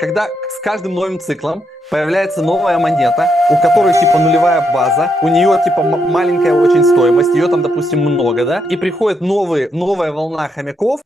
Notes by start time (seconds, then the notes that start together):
Already playing: A4 C5
2.07 D5
2.44 F5
3.93 G4
4.86 G5
5.18 F5
5.82 G4
5.91 G4
5.95 F4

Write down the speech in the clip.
когда с каждым новым циклом появляется новая монета, у которой типа нулевая база, у нее типа маленькая очень стоимость, ее там, допустим, много, да, и приходит новый, новая волна хомяков,